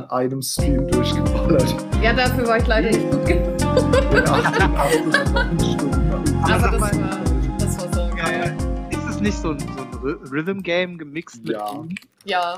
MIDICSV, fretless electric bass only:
0, 0, Header, 1, 2, 480
1, 0, Start_track
1, 0, Key_signature, -4, "minor"
1, 0, Tempo, 666667
1, 429, Time_signature, 4, 2, 24, 8
1, 8936, End_track
2, 0, Start_track
2, 0, Title_t, "Fretless electric bass"
2, 0, Program_c, 0, 35
2, 424, Note_on_c, 0, 29, 83
2, 510, Note_off_c, 0, 29, 0
2, 662, Note_on_c, 0, 29, 83
2, 956, Note_off_c, 0, 29, 0
2, 1043, Note_on_c, 0, 36, 81
2, 1106, Note_off_c, 0, 36, 0
2, 1143, Note_on_c, 0, 34, 89
2, 1229, Note_off_c, 0, 34, 0
2, 1385, Note_on_c, 0, 36, 79
2, 1546, Note_off_c, 0, 36, 0
2, 1625, Note_on_c, 0, 29, 86
2, 1711, Note_off_c, 0, 29, 0
2, 2346, Note_on_c, 0, 29, 87
2, 2431, Note_off_c, 0, 29, 0
2, 2585, Note_on_c, 0, 29, 83
2, 2877, Note_off_c, 0, 29, 0
2, 2964, Note_on_c, 0, 36, 87
2, 3027, Note_off_c, 0, 36, 0
2, 3067, Note_on_c, 0, 34, 94
2, 3151, Note_off_c, 0, 34, 0
2, 4027, Note_on_c, 0, 34, 98
2, 4112, Note_off_c, 0, 34, 0
2, 4266, Note_on_c, 0, 29, 89
2, 4351, Note_off_c, 0, 29, 0
2, 4506, Note_on_c, 0, 29, 91
2, 4798, Note_off_c, 0, 29, 0
2, 4885, Note_on_c, 0, 36, 85
2, 4947, Note_off_c, 0, 36, 0
2, 4986, Note_on_c, 0, 34, 93
2, 5071, Note_off_c, 0, 34, 0
2, 5225, Note_on_c, 0, 36, 81
2, 5386, Note_off_c, 0, 36, 0
2, 5465, Note_on_c, 0, 29, 95
2, 5550, Note_off_c, 0, 29, 0
2, 6185, Note_on_c, 0, 29, 91
2, 6270, Note_off_c, 0, 29, 0
2, 6424, Note_on_c, 0, 29, 92
2, 6717, Note_off_c, 0, 29, 0
2, 6805, Note_on_c, 0, 36, 87
2, 6867, Note_off_c, 0, 36, 0
2, 6906, Note_on_c, 0, 34, 95
2, 6991, Note_off_c, 0, 34, 0
2, 7864, Note_on_c, 0, 32, 80
2, 8026, Note_off_c, 0, 32, 0
2, 8936, End_track
0, 0, End_of_file